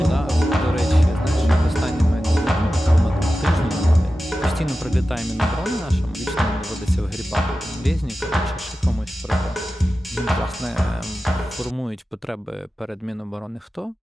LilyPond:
<<
  \new Staff \with { instrumentName = "Analog synth pad" } { \time 4/4 \key ees \minor \tempo 4 = 123 <ees des' ges'>1~ | <ees des' ges'>1~ | <ees des' ges'>1~ | <ees des' ges'>1 |
r1 | r1 | }
  \new Staff \with { instrumentName = "Acid bass" } { \clef bass \time 4/4 \key ees \minor ees,16 r16 ees,16 r16 ges,16 ges,16 ees,16 ees,16 aes,16 aes,16 des,16 ees,8 ges,16 ees,16 r16 | ees,16 r16 ees,16 r16 ges,16 ges,16 ees,16 ees,16 aes,16 aes,16 des,16 r16 f,16 ees16 ees16 ees,16 | r1 | r1 |
r1 | r1 | }
  \new DrumStaff \with { instrumentName = "Drums" } \drummode { \time 4/4 <hh bd>8 hho16 <hh ss>16 <hc hh bd>8 hho16 hh16 <hh bd>8 hho16 hh16 <hc hho bd>8 <hho ss>16 hh16 | <hh bd>8 hho16 <hh ss>16 <hc hh bd>8 hho16 hh16 <hh bd>8 hho16 hho16 <hc hh bd>16 ss16 hho16 hh16 | <hh bd>8 hho16 <hh ss>16 <hc hh bd>8 hho16 hh16 <hh bd>8 hho16 hh16 <hc hho bd>8 <hho ss>16 hh16 | <hh bd>8 hho16 <hh ss>16 <hc hh bd>8 hho16 hh16 <hh bd>8 hho16 hho16 <hc hh bd>16 ss16 hho16 hh16 |
<hh bd>8 hho16 ss16 <hc hh bd>8 hho16 hh16 <hh bd>8 hho16 hh16 <hc hho bd>8 <hho ss>16 hh16 | <hh bd>8 hho16 <hh ss>16 <hc hh bd>8 hho16 hh16 <hc hh bd>8 hho16 hho16 <hc hh bd>16 ss16 hho16 hh16 | }
>>